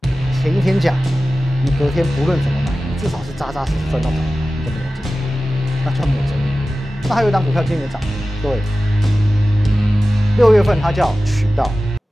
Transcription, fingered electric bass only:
X:1
M:4/4
L:1/8
Q:"Swing" 1/4=60
K:Cphr
V:1 name="Fingered electric bass" clef=bass
C,,,3 D,,,2 F,,, C,,, E,,,- | E,,, C,,, C,,,2 D,,, C,,, C,,, C,,, | A,,,3 A,,,2 D,, A,,, B,,, |]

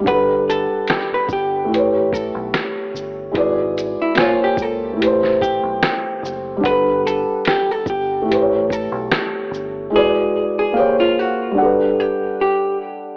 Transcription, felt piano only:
X:1
M:4/4
L:1/8
Q:"Swing 16ths" 1/4=73
K:G
V:1 name="Felt piano"
[G,DABf]4 [A,EGB^c]4 | [^G,EFBd]2 [_B,=Fc_d_a]2 [=A,E=G=Bc]4 | [G,DABf]4 [A,EGBc^c]4 | [^G,EFBd]2 [_B,_Ac_d=f]2 [=G,=D=A=B^f]4 |]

